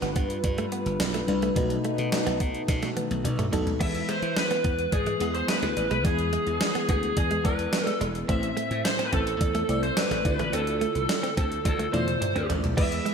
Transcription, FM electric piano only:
0.00 0.12 G2 medium
0.00 0.37 G3 medium
0.00 0.37 D4 medium
0.00 0.37 F4 medium
0.00 0.38 B4 loud
1.27 1.54 G3 medium
1.27 1.54 D4 medium
1.27 1.54 F4 medium
1.27 1.55 B4 medium
1.56 2.36 B2 medium
1.56 2.61 A3 medium
1.56 2.62 D#4 medium
1.56 2.62 F#4 medium
1.56 2.62 B4 medium
3.52 3.79 A3 medium
3.52 3.79 D#4 medium
3.52 3.79 F#4 medium
3.52 3.79 A4 medium
3.80 4.61 E3 medium
3.80 4.86 G#3 medium
3.80 4.86 B3 medium
3.80 4.86 E4 medium
3.80 4.86 B4 medium
5.20 5.99 G#3 medium
5.20 6.00 B3 medium
5.20 6.00 E4 medium
5.20 6.00 G#4 medium
6.04 6.85 E3 medium
6.04 7.10 G#3 medium
6.04 7.10 B3 medium
6.04 7.10 E4 medium
6.04 7.10 B4 medium
7.44 8.24 G#3 medium
7.44 8.24 B3 medium
7.44 8.24 E4 medium
7.44 8.24 D5 medium
8.29 9.09 A2 medium
8.29 9.34 A3 medium
8.29 9.34 C4 medium
8.29 9.35 E4 medium
8.29 9.35 C5 medium
9.69 10.23 A3 medium
9.69 10.25 C4 medium
9.69 10.24 E4 medium
9.69 10.24 D5 medium
10.25 11.05 D3 medium
10.25 11.30 A3 medium
10.25 11.31 E4 medium
10.25 11.31 F4 medium
10.25 11.31 D5 medium
11.93 12.72 A3 medium
11.93 12.72 E4 medium
11.93 12.73 F4 medium
11.93 12.73 D5 medium
12.77 13.13 E3 medium
12.77 13.13 G#3 medium
12.77 13.13 B3 medium
12.77 13.13 E4 medium
12.77 13.13 B4 medium

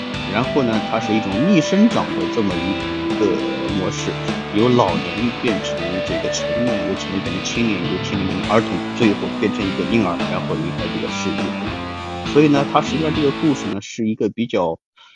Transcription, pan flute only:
0.43 0.72 E5 medium
0.74 1.31 G5 medium
1.32 1.97 D5 medium
1.95 2.07 C5 medium
2.08 2.50 E4 medium
2.52 4.25 E4 loud
5.48 5.63 E5 medium
5.61 5.81 D5 medium
5.79 5.93 E5 medium
5.92 6.05 D5 medium
6.09 6.24 E5 loud
6.23 6.36 D5 loud
6.38 6.94 D5 loud

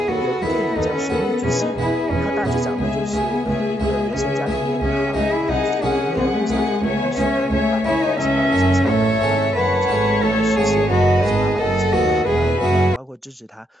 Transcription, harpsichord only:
0.07 0.38 D#2 soft
0.42 0.73 D#2 soft
0.42 0.91 B3 soft
0.42 0.91 F#4 soft
0.42 0.91 A4 soft
0.76 1.06 D#2 soft
1.10 1.40 D#2 soft
1.10 1.34 B3 soft
1.10 1.34 F#4 soft
1.10 1.35 A4 soft
1.44 1.74 E2 soft
1.78 2.08 E2 soft
1.78 2.27 G#3 soft
1.78 2.27 B3 soft
1.78 2.27 E4 soft
2.11 2.42 E2 soft
2.45 2.75 E2 soft
2.45 2.69 G#3 soft
2.45 2.70 B3 soft
2.45 2.70 E4 soft
2.79 3.09 C#2 soft
3.13 3.43 C#2 soft
3.13 3.62 G#3 soft
3.13 3.62 C#4 soft
3.13 3.62 E4 soft
3.46 3.76 C#2 soft
3.80 4.10 C#2 soft
3.80 4.04 G#3 soft
3.80 4.05 C#4 soft
3.80 4.05 E4 soft
4.13 4.44 C#2 soft
4.47 4.78 C#2 soft
4.47 4.96 G#3 soft
4.47 4.96 C#4 soft
4.47 4.96 E4 soft
4.81 5.12 C#2 soft
5.14 5.45 C#2 soft
5.14 5.39 G#3 soft
5.14 5.39 C#4 soft
5.14 5.39 E4 soft
5.48 5.79 C2 soft
5.82 6.13 C2 soft
5.82 6.31 G#3 soft
5.82 6.31 D#4 soft
5.82 6.31 F#4 soft
6.16 6.46 C2 soft
6.50 6.80 C2 medium
6.50 6.74 G#3 soft
6.50 6.75 D#4 soft
6.50 6.75 F#4 soft
6.84 7.14 C#2 soft
7.17 7.47 C#2 soft
7.17 7.66 G#3 soft
7.17 7.66 E4 soft
7.51 7.82 C#2 soft
7.84 8.15 C#2 soft
7.84 8.09 G#3 soft
7.84 8.09 E4 soft
8.18 8.49 C#2 soft
8.52 8.83 F#2 soft
8.52 9.02 A3 soft
8.52 9.02 C#4 soft
8.52 9.02 E4 soft
8.86 9.18 A2 soft
9.21 9.52 G#2 medium
9.21 9.45 A3 soft
9.21 9.46 C#4 soft
9.21 9.46 E4 soft
9.55 9.86 F#2 soft
9.88 10.19 G#2 soft
9.88 10.37 A3 soft
9.88 10.38 C#4 soft
9.88 10.38 F#4 soft
10.23 10.54 A2 soft
10.57 10.88 G#2 soft
10.57 10.82 A3 soft
10.57 10.82 C#4 soft
10.57 10.82 F#4 soft
10.90 11.21 F#2 soft
11.24 11.55 G#2 medium
11.24 11.73 A3 soft
11.24 11.73 B3 soft
11.24 11.74 D#4 soft
11.58 11.89 F#2 medium
11.93 12.23 D#2 medium
11.93 12.17 A3 soft
11.93 12.18 B3 soft
11.93 12.18 D#4 soft
12.27 12.58 E2 soft
12.61 12.91 F#2 soft
12.61 12.96 G#3 soft
12.61 12.96 B3 soft
12.61 12.96 E4 soft

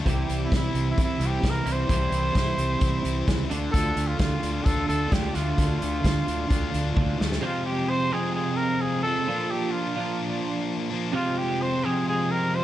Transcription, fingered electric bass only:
0.07 0.23 C2 medium
0.30 0.46 C2 medium
0.52 0.69 C2 medium
0.74 0.92 C2 medium
0.98 1.15 C2 medium
1.20 1.37 C2 medium
1.44 1.61 C2 medium
1.66 1.83 C2 medium
1.90 2.07 C2 medium
2.12 2.29 C2 medium
2.36 2.53 C2 medium
2.58 2.75 C2 medium
2.82 2.99 C2 medium
3.05 3.22 C2 medium
3.28 3.45 C#2 medium
3.51 3.68 D2 medium
3.74 3.91 D2 medium
3.97 4.14 D2 medium
4.20 4.37 D2 medium
4.43 4.60 D2 medium
4.66 4.83 D2 medium
4.89 5.06 D2 medium
5.12 5.29 D2 medium
5.36 5.53 D2 medium
5.59 5.76 D2 medium
5.83 5.99 D2 medium
6.05 6.22 D2 medium
6.28 6.45 D2 medium
6.51 6.68 D2 medium
6.74 6.91 D2 medium
6.97 7.14 D2 medium
7.21 7.38 D2 medium

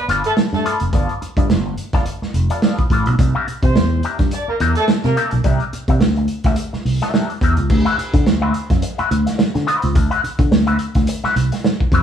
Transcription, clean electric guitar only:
0.09 0.27 B3 medium
0.09 0.24 F4 loud
0.09 0.24 A4 loud
0.09 0.23 D5 medium
0.24 muted clean electric guitar stroke soft
0.37 muted clean electric guitar stroke soft
0.53 muted clean electric guitar stroke soft
0.65 0.84 B3 medium
0.65 0.81 F4 medium
0.65 0.80 A4 medium
0.65 0.80 D5 medium
0.81 muted clean electric guitar stroke soft
0.93 1.12 B3 medium
0.93 1.12 F4 medium
0.93 1.12 A4 medium
0.93 1.13 D5 loud
1.21 muted clean electric guitar stroke soft
1.37 1.48 B3 soft
1.37 1.49 F4 soft
1.37 1.49 A4 medium
1.37 1.49 D5 medium
1.66 muted clean electric guitar stroke soft
1.94 2.06 B3 medium
1.94 2.06 F4 medium
1.94 2.06 A4 medium
1.94 2.07 D5 medium
2.07 muted clean electric guitar stroke soft
2.22 muted clean electric guitar stroke soft
2.50 2.61 B3 medium
2.50 2.62 F4 medium
2.50 2.63 A4 medium
2.50 2.63 D5 medium
2.63 2.81 B3 medium
2.63 2.79 F4 medium
2.63 2.78 A4 medium
2.63 2.78 D5 medium
2.79 muted clean electric guitar stroke soft
2.91 3.06 B3 medium
2.91 3.07 F4 medium
2.91 3.07 A4 medium
2.91 3.06 D5 medium
3.20 muted clean electric guitar stroke soft
3.35 3.47 D4 medium
3.35 3.47 G4 medium
3.35 3.48 A#4 medium
3.35 3.48 E5 medium
3.48 muted clean electric guitar stroke soft
3.64 muted clean electric guitar stroke soft
3.76 muted clean electric guitar stroke soft
4.04 4.19 D4 medium
4.04 4.20 G4 medium
4.04 4.19 A#4 medium
4.04 4.19 E5 medium
4.20 muted clean electric guitar stroke medium
4.33 muted clean electric guitar stroke soft
4.49 muted clean electric guitar stroke medium
4.60 4.79 D4 medium
4.60 4.77 G4 loud
4.60 4.77 A#4 loud
4.60 4.76 E5 loud
4.77 muted clean electric guitar stroke soft
4.89 muted clean electric guitar stroke soft
5.04 muted clean electric guitar stroke soft
5.16 5.35 D4 medium
5.16 5.33 G4 medium
5.16 5.32 A#4 medium
5.16 5.32 E5 loud
5.33 muted clean electric guitar stroke soft
5.44 5.63 D4 medium
5.44 5.64 G4 loud
5.44 5.64 A#4 loud
5.44 5.64 E5 loud
5.73 muted clean electric guitar stroke soft
5.89 6.00 D4 medium
5.89 6.01 G4 medium
5.89 6.01 A#4 medium
5.89 6.01 E5 medium
6.02 muted clean electric guitar stroke soft
6.17 muted clean electric guitar stroke soft
6.46 6.57 D4 medium
6.46 6.57 G4 medium
6.46 6.57 A#4 medium
6.46 6.58 E5 medium
6.58 muted clean electric guitar stroke soft
6.73 muted clean electric guitar stroke soft
7.02 7.13 D4 medium
7.02 7.13 G4 medium
7.02 7.14 A#4 medium
7.02 7.14 E5 medium
7.14 7.33 D4 medium
7.14 7.30 G4 medium
7.14 7.29 A#4 medium
7.14 7.29 E5 medium
7.30 muted clean electric guitar stroke medium
7.42 7.57 D4 medium
7.42 7.58 G4 medium
7.42 7.58 A#4 medium
7.42 7.57 E5 medium
7.58 muted clean electric guitar stroke medium
7.70 muted clean electric guitar stroke soft
7.85 7.97 C4 medium
7.85 7.98 F#4 medium
7.85 7.98 B4 medium
7.85 7.98 E5 medium
7.98 muted clean electric guitar stroke soft
8.14 muted clean electric guitar stroke soft
8.26 muted clean electric guitar stroke soft
8.42 8.53 C4 medium
8.42 8.54 F#4 medium
8.42 8.54 B4 medium
8.42 8.55 E5 medium
8.54 muted clean electric guitar stroke soft
8.71 muted clean electric guitar stroke soft
8.83 muted clean electric guitar stroke soft
8.98 9.10 C4 medium
8.98 9.10 F#4 medium
8.98 9.11 B4 medium
8.98 9.11 E5 medium
9.11 muted clean electric guitar stroke medium
9.26 muted clean electric guitar stroke soft
9.38 muted clean electric guitar stroke soft
9.54 muted clean electric guitar stroke medium
9.67 9.88 C4 loud
9.67 9.83 F#4 medium
9.67 9.82 B4 loud
9.67 9.81 E5 loud
9.83 muted clean electric guitar stroke soft
9.95 muted clean electric guitar stroke soft
10.10 10.21 C4 medium
10.10 10.22 F#4 medium
10.10 10.22 B4 medium
10.10 10.22 E5 medium
10.22 muted clean electric guitar stroke soft
10.39 muted clean electric guitar stroke soft
10.51 muted clean electric guitar stroke soft
10.67 10.78 C4 medium
10.67 10.79 F#4 medium
10.67 10.79 B4 medium
10.67 10.80 E5 medium
10.79 muted clean electric guitar stroke soft
10.95 muted clean electric guitar stroke soft
11.08 muted clean electric guitar stroke medium
11.24 11.36 C4 medium
11.24 11.36 F#4 medium
11.24 11.37 B4 loud
11.24 11.37 E5 medium
11.37 muted clean electric guitar stroke soft
11.52 muted clean electric guitar stroke soft
11.65 muted clean electric guitar stroke soft
11.93 12.02 C4 medium
11.93 12.02 F#4 medium
11.93 12.02 B4 medium
11.93 12.02 E5 medium

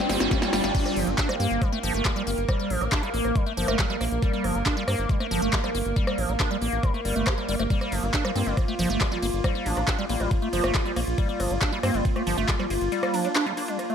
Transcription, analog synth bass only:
0.09 0.17 G1 loud
0.20 0.28 G1 medium
0.53 0.60 G1 loud
0.64 0.71 G1 medium
0.96 1.04 G1 loud
1.07 1.15 G1 medium
1.40 1.47 G2 loud
1.51 1.58 G1 medium
1.83 1.91 G1 medium
1.94 2.02 G1 medium
2.27 2.34 G1 loud
2.38 2.45 G1 medium
2.70 2.78 A1 loud
2.81 2.89 A1 medium
3.14 3.21 A1 loud
3.25 3.32 A1 medium
3.57 3.65 G1 medium
3.68 3.76 G1 medium
4.01 4.08 A#1 loud
4.12 4.19 A#1 medium
4.44 4.52 G1 loud
4.55 4.63 G1 medium
4.88 4.95 G2 loud
4.99 5.06 G1 medium
5.31 5.39 G1 medium
5.42 5.50 G1 medium
5.75 5.82 G1 medium
5.86 5.93 G1 medium
6.18 6.26 A1 loud
6.29 6.36 A1 medium
6.62 6.69 A1 loud
6.72 6.80 A1 medium
7.05 7.13 G1 medium
7.16 7.23 G1 medium
7.49 7.56 G1 medium
7.59 7.67 G1 medium
7.92 8.00 G1 medium
8.03 8.10 G1 medium
8.36 8.43 G2 medium
8.46 8.54 G1 medium
8.79 8.86 G1 medium
8.90 8.97 G1 medium
9.22 9.30 G1 loud
9.33 9.41 G1 medium
9.66 9.73 A1 loud
9.77 9.84 A1 medium
10.09 10.17 A1 loud
10.20 10.28 A1 medium
10.53 10.60 G1 medium
10.64 10.71 G1 medium
10.96 11.04 A#1 loud
11.07 11.15 A#1 medium
11.40 11.47 G1 medium
11.51 11.58 G1 medium
11.83 11.91 G2 loud
11.94 12.02 G1 medium
12.27 12.34 G1 medium
12.38 12.45 G1 medium
12.70 12.78 G1 loud
12.81 12.89 G1 medium

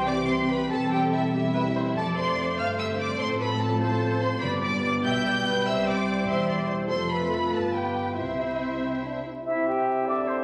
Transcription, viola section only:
0.09 0.71 G4 medium
0.71 1.32 A4 medium
1.34 1.42 G4 medium
1.53 1.61 B4 medium
1.75 1.83 C5 medium
1.96 2.56 D5 medium
2.58 3.18 C5 medium
3.19 3.79 A4 medium
3.80 4.41 C5 medium
4.42 5.05 D5 medium
5.06 5.26 E5 medium
5.27 5.46 D5 medium
5.47 5.66 B4 medium
5.67 6.28 C5 medium
6.27 6.47 E5 medium
6.48 6.68 D5 medium
6.68 6.89 C5 medium
6.88 7.50 A4 soft
7.53 8.17 B4 soft
8.17 9.12 C5 soft

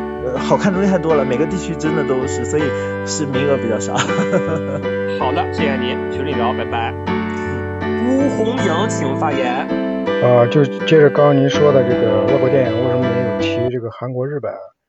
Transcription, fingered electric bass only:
0.00 0.14 D2 medium
0.18 0.70 D2 medium
0.74 1.44 D2 medium
1.48 2.18 D2 medium
2.22 2.57 F#1 medium
2.59 3.30 G1 medium
3.34 4.42 G1 medium
4.46 5.16 G1 medium
5.21 6.10 F#1 medium
6.14 6.66 F#1 medium
6.70 7.40 F#1 medium
7.45 8.15 F#1 medium
8.19 8.53 A1 medium
11.53 12.05 G1 medium
12.09 12.61 G1 medium
12.65 13.35 G1 medium
13.39 13.68 G1 medium

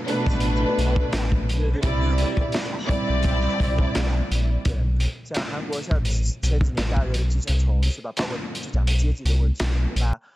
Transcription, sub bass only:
0.27 0.65 A1 loud
0.78 1.04 B1 medium
1.13 1.50 A1 loud
1.48 1.75 B1 medium
1.83 2.24 C2 loud
3.09 3.47 B1 loud
3.60 3.87 C2 loud
3.95 4.22 B1 loud
4.31 4.57 A#1 medium
4.66 5.07 B1 loud
5.91 6.30 A1 loud
6.42 6.69 B1 medium
6.78 7.14 A1 loud
7.13 7.39 B1 loud
7.48 7.89 C2 loud
8.73 9.12 B1 loud
9.25 9.51 C2 medium
9.60 9.86 B1 loud
9.95 10.13 A#1 medium

